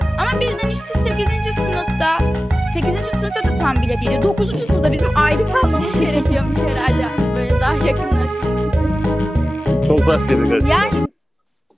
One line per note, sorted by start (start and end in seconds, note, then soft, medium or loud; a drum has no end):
0.00 0.51 G#1 medium
0.00 0.15 D#5 medium
0.00 bombo low medium
0.00 bombo rim medium
0.00 high conga soft
0.00 high timbale medium
0.00 long guiro medium
0.17 0.49 D#5 medium
0.32 0.54 D#4 medium
0.32 0.54 G#4 medium
0.32 0.54 B4 medium
0.32 bombo rim medium
0.32 high conga medium
0.32 high timbale medium
0.32 short guiro medium
0.48 0.81 C#5 medium
0.48 bombo rim medium
0.48 high timbale medium
0.48 short guiro medium
0.62 0.76 B1 medium
0.62 bombo rim medium
0.62 high conga soft
0.62 high timbale medium
0.62 long guiro medium
0.78 1.11 D#5 medium
0.94 1.20 B1 medium
0.94 1.17 D#4 medium
0.94 1.17 G#4 soft
0.94 1.17 B4 medium
0.94 bombo low medium
0.94 bombo rim medium
0.94 high conga medium
0.94 high timbale medium
0.94 low timbale medium
0.94 short guiro medium
1.10 2.31 G#5 loud
1.10 bombo rim medium
1.10 high timbale medium
1.10 short guiro medium
1.25 1.76 G#1 medium
1.25 bombo low medium
1.25 bombo rim medium
1.25 high conga soft
1.25 high timbale medium
1.25 long guiro medium
1.56 1.79 D#4 medium
1.56 1.79 G#4 medium
1.56 1.79 B4 medium
1.56 bombo rim medium
1.56 high conga medium
1.56 high timbale medium
1.56 short guiro medium
1.72 bombo rim medium
1.72 high timbale medium
1.72 short guiro medium
1.87 2.00 B1 medium
1.87 bombo rim medium
1.87 high conga soft
1.87 high timbale medium
1.87 long guiro medium
2.19 2.44 B1 loud
2.19 2.41 D#4 medium
2.19 2.42 G#4 medium
2.19 2.42 B4 medium
2.19 bombo low medium
2.19 bombo rim medium
2.19 high conga medium
2.19 high timbale medium
2.19 short guiro medium
2.34 bombo rim medium
2.34 high timbale medium
2.34 short guiro medium
2.50 3.01 G#1 medium
2.50 2.67 F#5 medium
2.50 bombo low medium
2.50 bombo rim medium
2.50 high conga soft
2.50 high timbale medium
2.50 long guiro medium
2.67 2.74 G#5 medium
2.81 3.04 D#4 medium
2.81 3.04 G#4 medium
2.81 3.04 B4 medium
2.81 2.90 F#5 medium
2.81 bombo rim medium
2.81 high conga medium
2.81 high timbale medium
2.81 short guiro medium
2.96 3.28 D#5 medium
2.96 bombo rim medium
2.96 high timbale medium
2.96 short guiro medium
3.12 3.26 B1 loud
3.12 bombo rim medium
3.12 high conga soft
3.12 high timbale medium
3.12 long guiro medium
3.31 3.62 F#5 medium
3.44 3.69 B1 medium
3.44 3.66 D#4 medium
3.44 3.66 G#4 medium
3.44 3.66 B4 medium
3.44 bombo low medium
3.44 bombo rim medium
3.44 high conga medium
3.44 high timbale medium
3.44 low timbale medium
3.44 short guiro medium
3.60 4.19 G#5 medium
3.60 bombo rim medium
3.60 high timbale medium
3.60 short guiro medium
3.75 4.26 G#1 medium
3.75 bombo low medium
3.75 bombo rim medium
3.75 high conga soft
3.75 high timbale medium
3.75 long guiro medium
4.05 4.28 D#4 medium
4.05 4.28 G#4 medium
4.05 4.28 C#5 loud
4.05 bombo rim medium
4.05 high conga medium
4.05 high timbale medium
4.05 short guiro medium
4.22 bombo rim medium
4.22 high conga medium
4.22 high timbale medium
4.22 short guiro medium
4.37 4.51 B1 medium
4.37 bombo rim medium
4.37 high conga medium
4.37 high timbale medium
4.37 long guiro medium
4.52 low conga loud
4.52 high timbale medium
4.68 4.83 A#1 medium
4.68 4.91 D#4 medium
4.68 4.91 G#4 medium
4.68 4.91 C#5 medium
4.68 bombo low medium
4.68 bombo rim medium
4.68 low conga medium
4.68 low timbale medium
4.68 short guiro medium
4.84 4.99 G#1 medium
4.84 bombo rim medium
4.84 low conga medium
4.84 low timbale medium
4.84 short guiro medium
4.99 5.50 G#1 medium
4.99 5.17 B4 loud
4.99 bombo low medium
4.99 cowbell loud
4.99 high conga soft
4.99 long guiro medium
5.16 5.31 G#4 loud
5.16 high conga medium
5.31 5.53 D#4 medium
5.31 5.53 G#4 medium
5.31 5.47 G#4 medium
5.31 5.53 B4 medium
5.31 bombo rim medium
5.31 cowbell medium
5.31 high conga medium
5.31 short guiro medium
5.47 5.63 F#4 medium
5.47 short guiro medium
5.62 5.75 D#2 loud
5.62 5.92 G#4 loud
5.62 bombo low medium
5.62 cowbell medium
5.62 high conga soft
5.62 long guiro medium
5.79 high conga medium
5.93 6.19 B1 medium
5.93 6.15 D#4 medium
5.93 6.16 G#4 medium
5.93 6.11 G#4 medium
5.93 6.16 B4 medium
5.93 bombo rim medium
5.93 cowbell medium
5.93 high conga medium
5.93 low timbale medium
5.93 short guiro medium
6.10 6.57 D#4 medium
6.10 short guiro medium
6.25 6.75 G#1 medium
6.25 bombo low medium
6.25 cowbell loud
6.25 high conga soft
6.25 long guiro medium
6.41 high conga medium
6.56 6.78 D#4 medium
6.56 7.15 D#4 medium
6.56 6.78 G#4 medium
6.56 6.79 B4 medium
6.56 bombo rim medium
6.56 cowbell medium
6.56 high conga loud
6.56 short guiro medium
6.73 short guiro medium
6.88 7.00 D#2 loud
6.88 7.02 B4 loud
6.88 bombo low medium
6.88 cowbell medium
6.88 high conga soft
6.88 low conga medium
6.88 long guiro medium
7.03 7.22 B4 loud
7.18 7.44 B1 loud
7.18 7.40 D#4 medium
7.18 7.40 G#4 medium
7.18 7.43 G#4 medium
7.18 7.40 A#4 medium
7.18 bombo rim medium
7.18 cowbell medium
7.18 high conga medium
7.18 low conga medium
7.18 low timbale medium
7.18 short guiro medium
7.35 short guiro medium
7.50 7.99 G#1 medium
7.50 7.66 B4 loud
7.50 bombo low medium
7.50 cowbell loud
7.50 high conga soft
7.50 long guiro medium
7.67 7.80 G#4 loud
7.79 8.02 D#4 medium
7.79 8.02 G#4 medium
7.79 7.97 G#4 medium
7.79 8.02 B4 medium
7.79 bombo rim medium
7.79 cowbell medium
7.79 high conga loud
7.79 short guiro medium
7.96 8.13 F#4 medium
7.96 short guiro medium
8.11 8.24 D#2 loud
8.11 8.41 G#4 loud
8.11 bombo low medium
8.11 cowbell medium
8.11 high conga soft
8.11 long guiro medium
8.42 8.67 B1 medium
8.42 8.65 D#4 medium
8.42 8.65 G#4 medium
8.42 8.72 G#4 medium
8.42 8.65 A#4 medium
8.42 bombo rim medium
8.42 cowbell medium
8.42 high conga medium
8.42 short guiro medium
8.57 short guiro medium
8.73 9.23 G#1 medium
8.73 9.05 D#4 medium
8.73 bombo low loud
8.73 cowbell loud
8.73 high conga soft
8.73 long guiro medium
8.90 high conga medium
9.04 9.26 D#4 medium
9.04 9.64 D#4 medium
9.04 9.26 G#4 medium
9.04 9.27 B4 medium
9.04 bombo rim loud
9.04 cowbell medium
9.04 high conga medium
9.04 short guiro medium
9.19 high conga medium
9.19 short guiro medium
9.35 9.48 D#2 loud
9.35 bombo low medium
9.35 cowbell medium
9.35 long guiro medium
9.65 9.92 B1 medium
9.65 9.88 D#4 medium
9.65 9.88 G#4 medium
9.65 9.89 C#5 medium
9.65 bombo rim medium
9.65 cowbell medium
9.65 low conga medium
9.65 short guiro medium
9.82 low conga medium
9.82 short guiro medium
9.97 10.48 C#2 medium
9.97 10.15 B4 loud
9.97 bombo low medium
9.97 cowbell loud
9.97 high conga soft
9.97 long guiro medium
10.13 10.31 G#4 loud
10.13 bombo rim medium
10.13 high conga medium
10.29 10.51 C#4 medium
10.29 10.51 E4 medium
10.29 10.51 G#4 medium
10.29 10.47 G#4 medium
10.29 bombo rim loud
10.29 cowbell medium
10.29 high conga medium
10.29 short guiro medium
10.45 10.54 F#4 medium
10.45 short guiro medium
10.60 10.73 G#1 loud
10.60 10.91 G#4 loud
10.60 bombo low medium
10.60 cowbell medium
10.60 high conga soft
10.60 long guiro medium
10.77 high conga medium
10.91 11.06 E2 medium
10.91 11.06 C#4 medium
10.91 11.06 E4 medium
10.91 11.06 G#4 medium
10.91 bombo rim medium
10.91 cowbell medium
10.91 high conga medium
10.91 short guiro medium